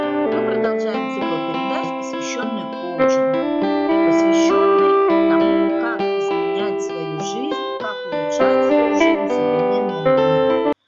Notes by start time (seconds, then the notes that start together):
Already playing: D4 G4 B4
0.03 C3
0.26 A3
0.32 B2
0.64 A2, muted steel-string acoustic guitar stroke
0.94 C4
1.21 A3 E4
1.54 C4
1.83 E3
2.13 E4
2.43 A3
2.73 C5
2.99 C3 C4
3.04 muted steel-string acoustic guitar stroke
3.34 E4
3.43 D4
3.62 G3 G4
3.89 G3 E4
4.20 C3
4.50 E4 G4
4.79 G3
5.09 G3 E4
5.40 C3 G3
5.70 G3
5.99 G3 G4
6.31 E4
6.59 C3
6.89 G4
7.20 G3
7.51 C5
7.80 B2 B4
8.12 D4
8.40 G3 C4 G4
8.70 D4
8.99 B2 E4
9.15 D4
9.30 B3 G4
9.59 G3
9.89 B4
10.05 C4
10.17 A2 A4
10.50 E4
10.65 D4